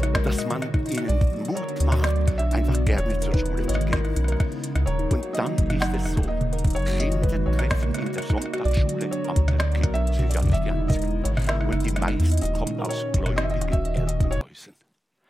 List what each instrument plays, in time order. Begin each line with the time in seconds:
Already playing: analog synth bass A#1, analog synth pad A#2 C#3 G#3 F#4, felt piano C#5
0.03 synth pluck D#4, cross-stick, closed hi-hat
0.14 felt piano A#4, kick, snare, closed hi-hat
0.27 synth pluck F#4, cross-stick, closed hi-hat
0.38 synth pluck D#5, cross-stick, closed hi-hat
0.50 synth pluck D#3, closed hi-hat
0.62 cross-stick, closed hi-hat
0.74 synth pluck D#4, kick, cross-stick, closed hi-hat
0.86 synth pluck D#4, closed hi-hat
0.89 closed hi-hat
0.92 closed hi-hat
0.95 synth pluck D#4, cross-stick, closed hi-hat
1.08 analog synth bass B1, analog synth pad D3 F#3 B3, felt piano D5, closed hi-hat
1.21 kick, closed hi-hat
1.24 closed hi-hat
1.27 closed hi-hat
1.30 closed hi-hat
1.33 closed hi-hat
1.36 closed hi-hat
1.39 closed hi-hat
1.42 closed hi-hat
1.45 closed hi-hat
1.55 synth pluck A#4, felt piano C#5, closed hi-hat
1.69 synth pluck D4, closed hi-hat
1.80 analog synth bass D2, closed hi-hat
1.92 synth pluck F#4, cross-stick, closed hi-hat, mid tom
2.02 felt piano D5, synth pluck D5, snare, closed hi-hat
2.16 synth pluck D3, closed hi-hat
2.28 analog synth bass B1, kick, cross-stick, closed hi-hat
2.38 synth pluck D4, felt piano E5, closed hi-hat
2.51 synth pluck D4, closed hi-hat
2.63 synth pluck D4
2.69 mid tom
2.73 felt piano D5, closed hi-hat
2.87 kick, closed hi-hat
2.97 analog synth bass E1, analog synth pad C#3 G#3 E4, felt piano C#5, closed hi-hat
3.10 closed hi-hat
3.22 synth pluck A#4, closed hi-hat
3.32 synth pluck D#4, felt piano B4, kick, closed hi-hat
3.46 closed hi-hat
3.57 synth pluck F#4, closed hi-hat
3.68 analog synth bass G#1, felt piano C#5, synth pluck D#5, closed hi-hat
3.75 cross-stick
3.81 synth pluck D#3, closed hi-hat
3.92 felt piano A#4, kick, snare, closed hi-hat
4.05 synth pluck D#4, cross-stick, closed hi-hat
4.16 analog synth bass B1, synth pluck C#4, cross-stick, closed hi-hat
4.24 synth pluck A#4, cross-stick, closed hi-hat
4.32 cross-stick
4.40 kick, cross-stick, closed hi-hat
4.52 closed hi-hat
4.64 closed hi-hat
4.75 analog synth bass C#2, cross-stick, closed hi-hat
4.86 analog synth bass D#1, analog synth pad F#3 A#3 D#4, synth pluck A#4, felt piano C#5, closed hi-hat
4.99 synth pluck D#4, closed hi-hat
5.11 kick, closed hi-hat
5.23 synth pluck F#4, closed hi-hat
5.33 felt piano D#5, synth pluck D#5, closed hi-hat
5.46 synth pluck D#3, closed hi-hat
5.58 analog synth bass F#1, kick, closed hi-hat
5.70 synth pluck D#4, cross-stick, closed hi-hat, mid tom
5.80 synth pluck D#4, felt piano F#5, snare, closed hi-hat
5.94 synth pluck A#4, closed hi-hat
6.05 analog synth bass D#1, cross-stick
6.17 kick, closed hi-hat
6.23 closed hi-hat
6.28 felt piano D#5
6.41 closed hi-hat, mid tom
6.53 synth pluck A#4, closed hi-hat
6.59 closed hi-hat
6.64 synth pluck D#4, kick, closed hi-hat
6.67 closed hi-hat
6.70 closed hi-hat
6.73 felt piano C#5, closed hi-hat
6.76 analog synth bass F#1, analog synth pad G#3 A#3 F#4, closed hi-hat
6.79 closed hi-hat
6.82 closed hi-hat
6.85 closed hi-hat
6.88 synth pluck F#4, closed hi-hat
7.00 synth pluck D#5, closed hi-hat
7.12 synth pluck D#3, closed hi-hat
7.22 felt piano B4, kick, closed hi-hat
7.29 closed hi-hat
7.35 synth pluck D#4
7.46 analog synth bass A#1, synth pluck D#4, felt piano C#5
7.59 synth pluck A#4, cross-stick, closed hi-hat
7.71 kick, snare, closed hi-hat
7.83 cross-stick, closed hi-hat
7.94 cross-stick, closed hi-hat
7.98 cross-stick
8.02 cross-stick
8.06 cross-stick, closed hi-hat
8.10 cross-stick
8.14 synth pluck A#4, cross-stick, closed hi-hat
8.18 cross-stick, closed hi-hat
8.22 closed hi-hat
8.30 synth pluck D#4, kick, cross-stick, closed hi-hat
8.38 cross-stick, closed hi-hat
8.46 cross-stick
8.53 synth pluck F#4, cross-stick, closed hi-hat
8.64 analog synth bass B1, analog synth pad D3 F#3 B3, felt piano D5, synth pluck D5, closed hi-hat
8.68 closed hi-hat
8.71 closed hi-hat
8.74 synth pluck D3, kick, closed hi-hat
8.89 closed hi-hat
9.01 synth pluck D4, closed hi-hat
9.11 synth pluck D4, felt piano C#5, closed hi-hat
9.24 synth pluck A#4, closed hi-hat
9.36 analog synth bass D2, kick, closed hi-hat
9.48 cross-stick, closed hi-hat, mid tom
9.58 felt piano D5, snare, closed hi-hat
9.72 closed hi-hat
9.83 analog synth bass B1, synth pluck A#4, kick, cross-stick, closed hi-hat
9.94 synth pluck D4, felt piano E5, closed hi-hat
10.07 closed hi-hat
10.19 synth pluck F#4, closed hi-hat, mid tom
10.29 felt piano D5, synth pluck D5, closed hi-hat
10.34 closed hi-hat
10.37 closed hi-hat
10.43 synth pluck D3, kick, closed hi-hat
10.45 kick, closed hi-hat
10.47 kick, closed hi-hat
10.50 kick, closed hi-hat
10.52 analog synth bass E1, analog synth pad C#3 G#3 E4, felt piano E5, kick, closed hi-hat
10.66 synth pluck D#4
10.78 synth pluck D#4, felt piano E5
10.88 synth pluck A#4, felt piano D#5, kick, closed hi-hat, mid tom
10.93 closed hi-hat
10.96 closed hi-hat
10.99 closed hi-hat
11.02 closed hi-hat
11.05 closed hi-hat
11.11 closed hi-hat
11.24 analog synth bass G#1, felt piano C#5, closed hi-hat
11.37 cross-stick, closed hi-hat, mid tom
11.39 closed hi-hat
11.42 closed hi-hat
11.44 closed hi-hat
11.46 synth pluck A#4, felt piano E5, snare, closed hi-hat
11.61 synth pluck D#4, cross-stick
11.72 analog synth bass F#1, cross-stick, closed hi-hat
11.80 synth pluck D#3, closed hi-hat
11.84 closed hi-hat
11.88 closed hi-hat
11.90 closed hi-hat
11.96 synth pluck A#3, cross-stick, closed hi-hat
12.02 closed hi-hat
12.08 synth pluck D#4, cross-stick, closed hi-hat
12.20 analog synth bass E2, closed hi-hat
12.26 closed hi-hat
12.30 closed hi-hat
12.31 synth pluck D#5, closed hi-hat
12.33 closed hi-hat
12.37 closed hi-hat
12.41 analog synth bass D#1, analog synth pad A#2 D#3 C#4 F#4, felt piano D#5, closed hi-hat
12.43 closed hi-hat
12.45 closed hi-hat
12.55 synth pluck D#4, closed hi-hat
12.67 synth pluck D#4, closed hi-hat
12.79 synth pluck A#4
12.85 closed hi-hat
12.89 felt piano C#5, closed hi-hat
13.14 analog synth bass F#1, kick, closed hi-hat
13.26 cross-stick, closed hi-hat, mid tom
13.36 synth pluck D#4, felt piano D#5, snare, closed hi-hat
13.43 felt piano E5
13.50 synth pluck D#4, felt piano D#5, closed hi-hat
13.61 analog synth bass D#1, cross-stick, closed hi-hat
13.72 synth pluck F#4, felt piano E5, kick, closed hi-hat
13.85 synth pluck D#5, closed hi-hat
13.97 synth pluck D#3, closed hi-hat, mid tom
14.07 felt piano D#5, closed hi-hat
14.20 synth pluck D#4, felt piano D#5, kick, closed hi-hat
14.31 analog synth bass F#1, analog synth pad C#3 G#3, synth pluck D#4, felt piano C#5, closed hi-hat